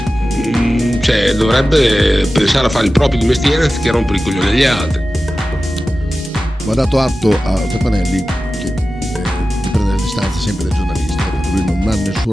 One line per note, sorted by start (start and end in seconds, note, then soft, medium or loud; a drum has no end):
0.00 0.17 C#3 medium
0.00 0.17 A#3 medium
0.00 0.17 B3 medium
0.00 0.17 F#4 medium
0.00 0.57 G#5 loud
0.07 0.39 G#1 loud
0.07 kick loud
0.07 closed hi-hat medium
0.20 0.52 C#3 medium
0.20 0.52 A#3 medium
0.20 0.53 B3 medium
0.20 0.53 A#4 loud
0.31 closed hi-hat medium
0.31 open hi-hat loud
0.44 closed hi-hat medium
0.55 0.65 F#1 loud
0.55 0.77 C#3 medium
0.55 0.77 A#3 medium
0.55 0.77 B3 medium
0.55 0.77 F#4 loud
0.55 0.79 F5 loud
0.55 kick loud
0.55 snare loud
0.55 clap loud
0.55 closed hi-hat medium
0.69 closed hi-hat soft
0.79 1.01 C#3 medium
0.79 1.01 A#3 medium
0.79 1.01 B3 medium
0.79 1.01 F4 medium
0.79 2.69 D#5 medium
0.79 closed hi-hat medium
0.79 open hi-hat medium
0.79 high conga medium
0.93 1.24 G#1 medium
0.93 snare soft
0.93 closed hi-hat medium
1.03 1.38 C#3 medium
1.03 1.38 A#3 medium
1.03 1.38 B3 medium
1.03 1.38 F#4 medium
1.03 kick loud
1.03 closed hi-hat soft
1.03 closed hi-hat medium
1.27 1.60 G#1 loud
1.27 closed hi-hat medium
1.27 open hi-hat loud
1.41 1.73 C#3 medium
1.41 1.73 A#3 medium
1.41 1.73 B3 medium
1.41 1.73 F#4 loud
1.41 cross-stick medium
1.41 closed hi-hat medium
1.41 closed hi-hat soft
1.41 high conga medium
1.52 kick loud
1.52 snare loud
1.52 clap loud
1.52 closed hi-hat soft
1.52 closed hi-hat medium
1.65 1.96 G#1 loud
1.65 low conga medium
1.76 2.10 C#3 medium
1.76 2.10 A#3 medium
1.76 2.11 B3 medium
1.76 2.11 F#4 medium
1.76 closed hi-hat medium
1.76 open hi-hat medium
1.89 snare medium
1.89 closed hi-hat medium
1.89 high conga medium
1.99 2.33 G#1 loud
1.99 kick loud
1.99 closed hi-hat medium
1.99 closed hi-hat soft
2.14 2.46 C#3 medium
2.14 2.46 A#3 medium
2.14 2.46 B3 medium
2.14 2.46 A#4 loud
2.24 open hi-hat medium
2.24 open hi-hat loud
2.38 closed hi-hat medium
2.48 2.59 F#1 medium
2.48 2.70 C#3 medium
2.48 2.70 B3 medium
2.48 2.70 F#4 loud
2.48 kick loud
2.48 snare loud
2.48 clap loud
2.48 closed hi-hat medium
2.48 closed hi-hat soft
2.73 2.94 D#3 medium
2.73 2.94 B3 medium
2.73 2.94 C#4 medium
2.73 2.95 D#4 medium
2.73 closed hi-hat medium
2.73 open hi-hat medium
2.86 3.17 C#2 medium
2.86 closed hi-hat medium
2.97 3.31 D#3 medium
2.97 3.31 B3 medium
2.97 3.31 C#4 medium
2.97 3.31 F4 medium
2.97 3.32 F5 loud
2.97 kick loud
2.97 closed hi-hat medium
2.97 closed hi-hat soft
3.21 3.54 C#2 loud
3.21 kick medium
3.21 closed hi-hat medium
3.21 open hi-hat loud
3.34 3.67 D#3 medium
3.34 3.67 B3 medium
3.34 3.67 C#4 medium
3.34 3.67 F4 loud
3.34 3.71 F5 loud
3.34 closed hi-hat medium
3.34 high conga medium
3.45 kick loud
3.45 snare loud
3.45 clap loud
3.45 closed hi-hat medium
3.45 closed hi-hat soft
3.59 3.90 C#2 loud
3.59 low conga medium
3.69 4.04 D#3 medium
3.69 4.04 B3 medium
3.69 4.04 C#4 medium
3.69 4.04 F4 loud
3.69 4.44 G#5 loud
3.69 closed hi-hat medium
3.69 open hi-hat medium
3.83 snare soft
3.83 closed hi-hat medium
3.83 high conga medium
3.94 4.26 C#2 loud
3.94 kick loud
3.94 closed hi-hat medium
4.07 4.40 D#3 medium
4.07 4.40 B3 medium
4.07 4.40 C#4 medium
4.07 4.40 A#4 loud
4.18 closed hi-hat medium
4.18 open hi-hat loud
4.31 closed hi-hat medium
4.42 4.52 B1 medium
4.42 4.64 F4 loud
4.42 4.66 F5 loud
4.42 kick loud
4.42 snare loud
4.42 clap loud
4.42 closed hi-hat medium
4.56 closed hi-hat soft
4.66 4.88 D#3 medium
4.66 4.88 B3 medium
4.66 4.88 C#4 medium
4.66 4.88 D#4 medium
4.66 6.56 D#5 loud
4.66 closed hi-hat medium
4.66 open hi-hat medium
4.66 high conga medium
4.80 5.11 D#2 medium
4.80 snare soft
4.80 closed hi-hat medium
4.90 5.25 D#3 medium
4.90 5.25 F#3 medium
4.90 5.25 C#4 medium
4.90 5.25 F4 medium
4.90 kick loud
4.90 closed hi-hat soft
4.90 closed hi-hat medium
5.15 5.47 D#2 loud
5.15 kick medium
5.15 closed hi-hat medium
5.15 open hi-hat loud
5.28 5.61 D#3 medium
5.28 5.61 F#3 medium
5.28 5.61 C#4 medium
5.28 5.61 F4 loud
5.28 cross-stick medium
5.28 closed hi-hat soft
5.28 closed hi-hat medium
5.28 high conga medium
5.38 kick loud
5.38 snare loud
5.38 clap loud
5.38 closed hi-hat soft
5.38 closed hi-hat medium
5.52 5.83 D#2 medium
5.52 low conga medium
5.63 5.97 D#3 medium
5.63 5.98 F#3 medium
5.63 5.98 C#4 medium
5.63 5.98 F4 loud
5.63 closed hi-hat medium
5.63 open hi-hat medium
5.76 snare medium
5.76 closed hi-hat medium
5.76 high conga medium
5.87 6.20 D#2 loud
5.87 kick loud
5.87 closed hi-hat medium
5.87 closed hi-hat soft
6.01 6.33 D#3 medium
6.01 6.33 F#3 medium
6.01 6.33 C#4 medium
6.01 6.33 G#4 loud
6.12 open hi-hat loud
6.12 open hi-hat medium
6.25 closed hi-hat medium
6.36 6.46 C#2 loud
6.36 6.48 D#3 medium
6.36 6.48 F#3 medium
6.36 6.48 C#4 medium
6.36 6.48 F4 medium
6.36 kick loud
6.36 snare loud
6.36 clap loud
6.36 closed hi-hat soft
6.60 6.72 D#3 loud
6.60 6.72 F#3 medium
6.60 6.72 C#4 medium
6.60 6.72 F4 loud
6.60 closed hi-hat medium
6.60 open hi-hat medium
6.73 7.04 G#1 medium
6.73 closed hi-hat medium
6.84 7.18 C#3 medium
6.84 7.19 A#3 medium
6.84 7.19 B3 medium
6.84 7.19 F#4 medium
6.84 7.23 G#5 loud
6.84 kick loud
6.84 closed hi-hat medium
6.84 closed hi-hat soft
7.08 7.41 G#1 loud
7.08 kick medium
7.08 closed hi-hat medium
7.08 open hi-hat loud
7.22 7.54 C#3 medium
7.22 7.54 A#3 medium
7.22 7.54 B3 medium
7.22 7.54 F#4 loud
7.22 7.56 F#5 medium
7.22 closed hi-hat medium
7.22 high conga medium
7.32 kick loud
7.32 snare loud
7.32 clap loud
7.32 closed hi-hat soft
7.32 closed hi-hat medium
7.46 7.77 G#1 loud
7.46 low conga medium
7.57 7.91 C#3 medium
7.57 7.91 A#3 medium
7.57 7.91 B3 medium
7.57 7.91 F#4 loud
7.57 8.31 F5 loud
7.57 closed hi-hat medium
7.57 open hi-hat medium
7.70 snare soft
7.70 closed hi-hat medium
7.70 high conga medium
7.81 8.13 G#1 loud
7.81 kick loud
7.81 closed hi-hat loud
7.81 closed hi-hat soft
7.94 8.27 C#3 medium
7.94 8.27 A#3 medium
7.94 8.27 B3 medium
7.94 8.27 A#4 medium
7.94 snare soft
8.05 closed hi-hat medium
8.05 open hi-hat loud
8.19 closed hi-hat medium
8.29 8.40 F#1 loud
8.29 8.51 C#3 medium
8.29 8.51 B3 medium
8.29 8.51 F#4 loud
8.29 8.79 D#5 loud
8.29 kick loud
8.29 snare loud
8.29 clap loud
8.29 closed hi-hat medium
8.29 closed hi-hat soft
8.43 closed hi-hat soft
8.53 8.75 C#3 medium
8.53 8.75 A#3 medium
8.53 8.75 B3 medium
8.53 8.75 F4 medium
8.53 closed hi-hat medium
8.53 open hi-hat medium
8.53 high conga medium
8.67 8.98 G#1 medium
8.67 closed hi-hat medium
8.77 9.12 C#3 medium
8.77 9.12 A#3 medium
8.77 9.12 B3 medium
8.77 9.12 F#4 medium
8.77 9.25 F#5 loud
8.77 kick loud
8.77 closed hi-hat medium
9.01 9.34 G#1 loud
9.01 closed hi-hat medium
9.01 open hi-hat loud
9.15 9.48 C#3 medium
9.15 9.48 A#3 medium
9.15 9.48 B3 medium
9.15 9.48 F#4 loud
9.15 cross-stick medium
9.15 closed hi-hat soft
9.15 closed hi-hat medium
9.15 high conga medium
9.26 9.76 G#5 loud
9.26 kick loud
9.26 snare loud
9.26 clap loud
9.26 closed hi-hat medium
9.39 9.70 G#1 medium
9.39 low conga medium
9.50 9.85 C#3 medium
9.50 9.85 A#3 medium
9.50 9.85 B3 medium
9.50 9.85 F#4 loud
9.50 closed hi-hat medium
9.50 open hi-hat medium
9.63 snare medium
9.63 closed hi-hat medium
9.63 high conga medium
9.74 10.07 G#1 loud
9.74 10.00 A#5 loud
9.74 kick loud
9.74 closed hi-hat medium
9.88 10.20 C#3 medium
9.88 10.20 A#3 medium
9.88 10.20 B3 medium
9.88 10.20 A#4 loud
9.98 10.47 B5 loud
9.98 open hi-hat medium
9.98 open hi-hat loud
10.12 closed hi-hat medium
10.23 10.33 F#1 medium
10.23 10.44 C#3 medium
10.23 10.44 A#3 medium
10.23 10.44 B3 medium
10.23 10.44 F#4 loud
10.23 kick loud
10.23 snare loud
10.23 clap loud
10.23 closed hi-hat soft
10.47 10.69 D#3 medium
10.47 10.69 B3 medium
10.47 10.69 C#4 medium
10.47 10.69 D#4 medium
10.47 closed hi-hat medium
10.47 open hi-hat medium
10.60 10.91 C#2 medium
10.60 closed hi-hat medium
10.71 11.06 D#3 medium
10.71 11.06 B3 medium
10.71 11.06 C#4 medium
10.71 11.06 F4 medium
10.71 11.06 G#5 loud
10.71 kick loud
10.71 closed hi-hat medium
10.71 closed hi-hat loud
10.95 11.28 C#2 loud
10.95 kick medium
10.95 closed hi-hat medium
10.95 open hi-hat loud
11.08 11.41 D#3 medium
11.08 11.41 B3 medium
11.08 11.41 C#4 medium
11.08 11.41 F4 loud
11.08 11.70 G#5 loud
11.08 closed hi-hat medium
11.08 high conga medium
11.20 kick loud
11.20 snare loud
11.20 clap loud
11.20 closed hi-hat medium
11.20 closed hi-hat soft
11.33 11.64 C#2 loud
11.33 low conga medium
11.44 11.78 D#3 medium
11.44 11.78 B3 medium
11.44 11.78 C#4 medium
11.44 11.78 F4 loud
11.44 closed hi-hat medium
11.44 open hi-hat medium
11.57 snare soft
11.57 closed hi-hat medium
11.57 high conga medium
11.68 12.01 C#2 loud
11.68 11.94 F5 loud
11.68 kick loud
11.68 closed hi-hat medium
11.81 12.14 D#3 medium
11.81 12.14 B3 medium
11.81 12.14 C#4 medium
11.81 12.14 A#4 loud
11.81 snare soft
11.92 12.16 D#5 medium
11.92 closed hi-hat medium
11.92 open hi-hat loud
12.06 closed hi-hat medium
12.16 12.24 B1 medium
12.16 12.24 D#3 medium
12.16 12.24 B3 medium
12.16 12.24 C#4 medium
12.16 12.24 F4 loud
12.16 12.24 F5 loud
12.16 kick loud
12.16 snare loud
12.16 clap loud
12.16 closed hi-hat loud
12.16 closed hi-hat medium